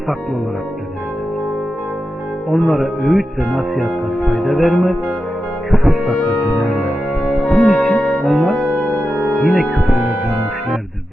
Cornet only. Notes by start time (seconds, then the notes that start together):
0.15 A#5
0.55 A#5
0.94 G#5
1.35 G#5
1.77 G#5
2.18 G#5
2.58 G#5
2.98 G#5
3.39 G#5
3.80 G#5
4.20 G#5
4.61 G#5
5.02 G#5
5.41 G#5
5.81 A#5
6.61 F5
7.44 A#5
8.23 G#5
9.87 G5
10.27 F5
10.67 G5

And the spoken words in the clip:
saklı olarak dönerler. Onlara öğüt ve nasihatler fayda vermez, küfür saklı dönerler diyor. Bunun için onlar yine küfür ile dönmüşlerdir